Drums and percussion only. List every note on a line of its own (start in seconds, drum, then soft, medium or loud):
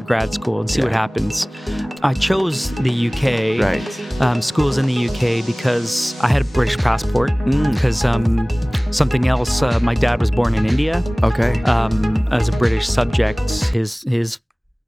0.08 claves medium
0.20 open hi-hat loud
0.33 closed hi-hat soft
0.33 claves soft
0.45 kick loud
0.45 closed hi-hat soft
0.45 mid tom medium
0.69 open hi-hat loud
0.69 claves medium
0.82 closed hi-hat soft
0.82 mid tom medium
0.94 kick loud
0.94 closed hi-hat soft
0.94 mid tom medium
0.94 claves medium
1.18 open hi-hat loud
1.18 mid tom medium
1.30 closed hi-hat soft
1.30 claves medium
1.42 kick loud
1.42 closed hi-hat soft
1.42 mid tom medium
1.55 claves soft
1.67 open hi-hat loud
1.79 closed hi-hat soft
1.91 kick loud
1.91 closed hi-hat soft
1.91 mid tom medium
1.91 claves medium
2.15 open hi-hat loud
2.15 claves soft
2.28 closed hi-hat soft
2.40 kick loud
2.40 closed hi-hat soft
2.40 mid tom medium
2.52 claves medium
2.64 open hi-hat loud
2.64 mid tom medium
2.77 closed hi-hat soft
2.77 mid tom medium
2.77 claves soft
2.89 kick loud
2.89 closed hi-hat soft
2.89 mid tom medium
3.13 open hi-hat loud
3.13 mid tom medium
3.13 claves medium
3.25 closed hi-hat soft
3.37 kick loud
3.37 closed hi-hat soft
3.37 mid tom medium
3.37 claves medium
3.62 open hi-hat loud
3.62 mid tom medium
3.74 closed hi-hat soft
3.74 mid tom medium
3.74 claves medium
3.86 kick loud
3.86 closed hi-hat soft
3.86 mid tom medium
3.99 claves medium
4.11 open hi-hat loud
4.11 mid tom medium
4.23 closed hi-hat soft
4.35 kick loud
4.35 closed hi-hat soft
4.35 mid tom medium
4.35 claves medium
4.47 mid tom medium
4.59 open hi-hat loud
4.59 mid tom medium
4.59 claves medium
4.72 closed hi-hat soft
4.72 mid tom medium
4.84 kick loud
4.84 closed hi-hat soft
4.84 mid tom loud
4.96 mid tom medium
4.96 claves medium
5.08 open hi-hat loud
5.08 mid tom loud
5.20 closed hi-hat soft
5.20 mid tom medium
5.20 claves medium
6.06 high tom medium
6.18 mid tom medium
6.30 kick loud
6.30 closed hi-hat soft
6.30 crash loud
6.30 claves medium
6.55 open hi-hat loud
6.67 clap soft
6.67 closed hi-hat soft
6.67 mid tom medium
6.67 claves medium
6.79 kick loud
6.79 clap loud
6.79 closed hi-hat soft
6.91 claves medium
7.03 open hi-hat loud
7.16 closed hi-hat soft
7.28 kick loud
7.28 closed hi-hat soft
7.28 claves medium
7.52 open hi-hat loud
7.52 claves soft
7.64 closed hi-hat soft
7.64 mid tom medium
7.76 kick loud
7.76 clap loud
7.76 closed hi-hat soft
7.89 claves medium
8.01 open hi-hat loud
8.13 closed hi-hat soft
8.13 claves soft
8.25 kick loud
8.25 closed hi-hat soft
8.50 open hi-hat loud
8.50 claves medium
8.62 closed hi-hat soft
8.62 mid tom medium
8.74 kick loud
8.74 clap loud
8.74 closed hi-hat soft
8.74 claves medium
8.98 open hi-hat loud
9.11 closed hi-hat soft
9.11 claves medium
9.23 kick loud
9.23 closed hi-hat soft
9.35 clap soft
9.35 claves soft
9.47 open hi-hat loud
9.60 closed hi-hat soft
9.72 kick loud
9.72 clap loud
9.72 closed hi-hat soft
9.72 claves medium
9.96 open hi-hat loud
9.96 claves medium
10.08 closed hi-hat soft
10.20 kick loud
10.20 closed hi-hat soft
10.33 claves medium
10.45 open hi-hat loud
10.57 clap soft
10.57 closed hi-hat soft
10.57 mid tom medium
10.57 claves medium
10.69 kick loud
10.69 clap loud
10.69 closed hi-hat soft
10.94 open hi-hat loud
10.94 claves medium
11.06 closed hi-hat soft
11.18 kick loud
11.18 closed hi-hat soft
11.18 claves medium
11.42 open hi-hat loud
11.55 closed hi-hat soft
11.55 mid tom medium
11.55 claves medium
11.67 kick loud
11.67 clap loud
11.67 closed hi-hat soft
11.79 claves medium
11.91 open hi-hat loud
12.04 closed hi-hat soft
12.15 kick loud
12.15 closed hi-hat soft
12.15 claves medium
12.40 open hi-hat loud
12.40 claves medium
12.52 clap soft
12.52 closed hi-hat soft
12.52 mid tom medium
12.64 kick loud
12.64 clap loud
12.64 closed hi-hat soft
12.77 claves medium
12.89 open hi-hat loud
13.01 closed hi-hat soft
13.01 claves medium
13.13 kick loud
13.13 closed hi-hat soft
13.25 clap soft
13.37 open hi-hat loud
13.37 claves medium
13.50 closed hi-hat soft
13.62 kick loud
13.62 clap loud
13.62 closed hi-hat soft
13.62 claves medium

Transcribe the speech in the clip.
grad school and see what happens. I chose the UK Right. um, schools in the UK because I had a British passport Mm, because um, something else. Uh, my dad was born in India okay. um, as a British subject. His his